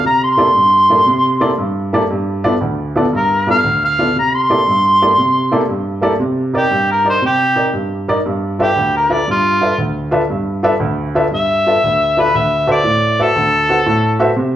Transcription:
0.04 upright piano C3, harmonica A#5
0.24 harmonica C6
0.37 upright piano A#3 E4 G4 A4 D5
0.54 upright piano G2
0.90 upright piano A#3 E4 G4 A4 D5
1.06 upright piano C3
1.40 upright piano A#3 E4 G4 A4 D5
1.58 upright piano G2
1.93 upright piano A#3 E4 G4 A4 D5
2.10 upright piano G2
2.44 upright piano B3 E4 F4 A4 D5
2.61 upright piano D2
2.96 upright piano B3 E4 F4 A4 D5
3.13 upright piano G2, harmonica A#4
3.47 upright piano B3 E4 F4 A4 D5
3.51 harmonica F5
3.64 upright piano D2
3.85 harmonica F5
3.99 upright piano B3 E4 F4 A4 D5
4.16 upright piano C3, harmonica A#5
4.35 harmonica C6
4.50 upright piano A#3 E4 G4 A4 D5
4.67 upright piano G2
5.02 upright piano A#3 E4 G4 A4 D5
5.18 upright piano C3
5.52 upright piano A#3 E4 G4 A4 D5
5.69 upright piano G2
6.01 upright piano A#3 E4 G4 A4 D5
6.20 upright piano C3
6.54 upright piano D#4 A#4 D5, harmonica G4
6.71 upright piano G2
6.91 harmonica A#4
7.05 upright piano D#4 A#4 D5
7.10 harmonica C5
7.22 upright piano C3
7.26 harmonica G4
7.56 upright piano D#4 A#4 D5
7.73 upright piano G2
8.08 upright piano D#4 A#4 D5
8.26 upright piano G2
8.59 upright piano F4 A4 B4 D5 E5, harmonica G4
8.76 upright piano D2
8.97 harmonica A#4
9.10 upright piano F4 A4 B4 D5 E5, harmonica D5
9.28 upright piano G2, harmonica F4
9.61 upright piano F4 A4 B4 D5 E5
9.78 upright piano D2
10.11 upright piano F4 A4 B4 D5 E5
10.30 upright piano G2
10.63 upright piano F4 A4 B4 D5 E5
10.80 upright piano D2
11.15 upright piano F4 A4 B4 D5 E5
11.31 upright piano G2, harmonica E5
11.66 upright piano F4 A4 B4 D5 E5
11.84 upright piano D2
12.17 upright piano F4 A4 B4 D5 E5, harmonica B4
12.35 upright piano D2, harmonica E5
12.67 upright piano F#4 A4 B4 C5 E5
12.71 harmonica D5
12.84 upright piano A2
13.19 upright piano F#4 A4 B4 C5 E5, harmonica A4
13.36 upright piano D2
13.69 upright piano F#4 A4 B4 C5 F#5
13.86 upright piano A2
14.19 upright piano F#4 A4 B4 C5 E5
14.36 upright piano C3

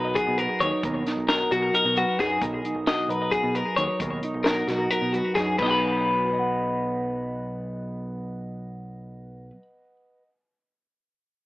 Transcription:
Already playing: fingered electric bass B1, clean electric guitar B2 F#3 D#4 F#4 A#4 B4
0.15 clean electric guitar F#4 G#4, kick, closed hi-hat
0.28 fingered electric bass B2
0.38 clean electric guitar F#2 A#4 B4, closed hi-hat
0.61 fingered electric bass D#2, clean electric guitar D#4 C#5, closed hi-hat
0.83 fingered electric bass D#2, clean electric guitar B2 A#4, kick, closed hi-hat
1.07 clean electric guitar D#4, snare, closed hi-hat
1.17 fingered electric bass B1
1.29 clean electric guitar F#4 A#4, snare, closed hi-hat
1.51 fingered electric bass B2, clean electric guitar F#3 F#4 A#4, closed hi-hat
1.73 clean electric guitar D#4 A#4, closed hi-hat
1.85 fingered electric bass B2, clean electric guitar F#4
1.97 clean electric guitar F#2 F#4 B4, closed hi-hat
2.19 fingered electric bass F#2, clean electric guitar D#4 G#4, kick, snare, closed hi-hat
2.42 fingered electric bass B1, clean electric guitar B2 A#4, kick, closed hi-hat
2.65 clean electric guitar D#4, closed hi-hat
2.75 fingered electric bass B1
2.87 clean electric guitar F#4 D#5, snare, closed hi-hat
3.08 fingered electric bass B1, clean electric guitar F#3 A#4 B4, closed hi-hat
3.32 clean electric guitar F#4 G#4, kick, closed hi-hat
3.43 fingered electric bass B2
3.55 clean electric guitar F#2 A#4 B4, closed hi-hat
3.77 fingered electric bass D#2, clean electric guitar D#4 C#5, closed hi-hat
4.00 fingered electric bass D#2, clean electric guitar B2 A#4, kick, closed hi-hat
4.23 clean electric guitar D#4, closed hi-hat
4.34 fingered electric bass B1
4.44 clean electric guitar F#4 A#4, snare, closed hi-hat
4.67 fingered electric bass B2, clean electric guitar F#3 F#4 A#4, snare, closed hi-hat
4.91 clean electric guitar F#4 A#4, closed hi-hat
5.02 fingered electric bass B2
5.13 clean electric guitar F#2 F#4 B4, closed hi-hat
5.35 fingered electric bass F#2, clean electric guitar D#4 G#4, kick, snare, closed hi-hat
5.59 fingered electric bass B1, clean electric guitar B2 F#3 B4, kick, crash
5.63 clean electric guitar D#4 F#4 D#5 F#5
5.71 clean electric guitar B5
6.27 clean electric guitar B4
6.33 clean electric guitar D#5
6.39 clean electric guitar F#5

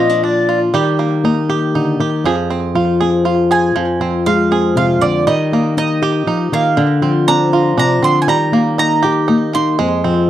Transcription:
Already playing: nylon-string guitar A#2 F3 F4, five-string banjo D3 A#3 D4
0.00 five-string banjo F4, pedal steel guitar D#5
0.09 nylon-string guitar D4
0.24 five-string banjo D4, pedal steel guitar D5
0.49 five-string banjo F4
0.74 nylon-string guitar D#3, five-string banjo G3 G4
0.99 five-string banjo A#3
1.24 nylon-string guitar A#3, five-string banjo D#4
1.49 nylon-string guitar G4, five-string banjo G4
1.75 nylon-string guitar D3, five-string banjo D#4
2.00 nylon-string guitar D#3, five-string banjo G4
2.24 nylon-string guitar F2, five-string banjo F3 G#4
2.50 five-string banjo C4
2.75 nylon-string guitar F3, five-string banjo F4
3.01 nylon-string guitar C4, five-string banjo G#4
3.25 five-string banjo F4
3.51 five-string banjo G#4, mandolin G#5
3.75 nylon-string guitar F2, five-string banjo F3
4.00 nylon-string guitar F3, five-string banjo C4
4.26 nylon-string guitar G#3, five-string banjo F4, mandolin F5
4.51 nylon-string guitar C4, five-string banjo G#4
4.75 nylon-string guitar C3, five-string banjo F4, mandolin F5
5.01 nylon-string guitar D3, five-string banjo C4, mandolin D5
5.27 nylon-string guitar D#3, five-string banjo G3, mandolin D#5
5.52 nylon-string guitar A#3, five-string banjo A#3
5.77 nylon-string guitar D#4, five-string banjo D#4, mandolin D#5
6.02 nylon-string guitar G4, five-string banjo G4
6.27 nylon-string guitar F3, five-string banjo D#4
6.52 nylon-string guitar D#3, five-string banjo A#3, mandolin F5
6.77 five-string banjo D3, nylon-string guitar D3
7.02 nylon-string guitar F3, five-string banjo C4
7.28 nylon-string guitar C4, five-string banjo D4, mandolin A#5
7.53 nylon-string guitar D4, five-string banjo F4
7.77 nylon-string guitar C3, five-string banjo D4, mandolin A#5
8.02 nylon-string guitar D3, five-string banjo C4, mandolin C6
8.22 mandolin G#5
8.27 nylon-string guitar D#3, five-string banjo G3, mandolin A#5
8.52 nylon-string guitar A#3, five-string banjo A#3
8.78 nylon-string guitar D#4, five-string banjo D#4, mandolin A#5
9.03 five-string banjo G4, nylon-string guitar G4
9.28 nylon-string guitar A#3, five-string banjo D#4
9.53 five-string banjo A#3, nylon-string guitar D#4, mandolin C6
9.79 nylon-string guitar F2, five-string banjo G#3
10.04 nylon-string guitar F3, five-string banjo C4

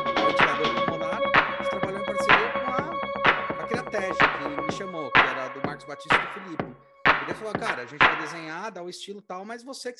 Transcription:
Already playing: synth texture C#5
0.06 analog synth bass D#2, high conga, shekere
0.16 analog synth bass D#2, open hi-hat, low conga, shekere
0.29 analog synth bass D#1, closed hi-hat, shekere
0.40 kick, clap, closed hi-hat, shekere
0.53 analog synth bass D#2, shekere
0.64 analog synth bass D#2, open hi-hat, high conga, shekere
0.77 analog synth bass C#2, closed hi-hat, shekere
0.88 kick
1.01 analog synth bass C#2
1.12 analog synth bass C#2
1.25 analog synth bass C#2
1.36 kick, clap
1.48 analog synth bass C#2
1.60 analog synth bass C#2
1.72 analog synth bass C#2
1.83 kick
1.96 analog synth bass C#2
2.07 analog synth bass C#2
2.20 analog synth bass C#2
2.31 kick, clap
2.44 analog synth bass C#2
2.55 analog synth bass C#2
2.67 analog synth bass C#2
2.79 kick
2.91 analog synth bass C#2
3.03 analog synth bass C#2
3.15 analog synth bass C#2
3.26 kick, clap
3.39 analog synth bass C#2
3.50 analog synth bass C#2, kick
3.63 analog synth bass C#2
3.74 kick
3.86 analog synth bass C#2
3.98 analog synth bass C#2
4.10 analog synth bass C#2
4.21 kick, clap
4.34 analog synth bass C#2
4.45 analog synth bass C#2
4.58 analog synth bass C#2
4.69 kick
5.17 kick, clap
5.64 kick
6.12 kick, clap
6.60 kick
7.07 kick, clap
7.31 kick
7.55 kick
7.68 clap
8.02 kick, clap

